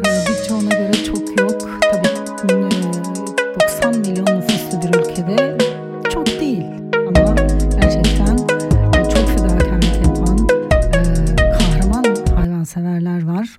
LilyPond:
<<
  \new Staff \with { instrumentName = "Synth pluck" } { \time 4/4 \key gis \dorian \tempo 4 = 135 dis''8 cis''4 dis''4. b'8 r8 | dis''8 cis''4 b'2 b'8 | dis''8 cis''4 dis''4. ais'8 r8 | cis''8 b'4 ais'2 ais'8 |
dis''8 cis''4 dis''4. b'8 r8 | dis''8 cis''4 b'2 b'8 | dis''8 cis''4 dis''4. ais'8 r8 | }
  \new Staff \with { instrumentName = "Analog synth pad" } { \time 4/4 \key gis \dorian << { <gis b'>1~ | <gis b'>1 | <dis fis'>1~ | <dis fis'>1 |
<gis b'>1~ | <gis b'>1 | <dis fis'>1 | } \\ { dis'1 | cis'1 | ais1 | gis1 |
dis'1 | eis'1 | ais1 | } >> }
  \new Staff \with { instrumentName = "Felt piano" } { \time 4/4 \key gis \dorian r1 | r1 | r1 | r1 |
<dis gis b gis'>4~ <dis gis b gis'>16 r16 <dis gis b gis'>8. r16 <dis gis b gis'>4~ <dis gis b gis'>16 r16 | <dis gis b gis'>8 r16 <dis gis b gis'>4. r16 <dis gis b gis'>4~ <dis gis b gis'>16 r16 | r1 | }
  \new Staff \with { instrumentName = "808-style bass" } { \clef bass \time 4/4 \key gis \dorian r1 | r1 | r1 | r1 |
gis,,4. gis,,4~ gis,,16 r8. gis,8 | gis,,4. gis,,4 gis,,4 r8 | dis,,4 eis,,8 dis,,4 ais,,16 r8. dis,,8 | }
  \new DrumStaff \with { instrumentName = "Drums" } \drummode { \time 4/4 <cymc hh>16 hh16 hh16 hh16 hh16 hh16 hh8 <hh sn>16 hh16 hh16 hh16 hh16 hh16 hh8 | hh16 hh16 <hh sn>16 hh16 hh16 hh16 hh8 <hh sn>16 hh16 hh16 hh16 hh16 hh16 hh8 | hh16 hh16 hh16 hh16 hh16 hh16 hh8 <hh sn>16 hh16 hh16 hh16 hh16 hh16 hh8 | r8 sn8 r4 sn4 r4 |
<hh bd>16 hh16 hh16 hh16 hh16 hh16 <hh bd>8 <hh sn>16 hh16 hh16 hh16 hh16 hh16 <hh bd>8 | <hh bd>16 hh16 <hh sn>16 hh16 hh16 hh16 <hh bd>8 <hh sn>16 hh16 <hh bd>16 hh16 hh16 hh16 hh8 | <hh bd>16 hh16 hh16 hh16 hh16 hh16 <hh bd>8 <hh sn>16 hh16 hh16 hh16 hh16 hh16 <hh bd>8 | }
>>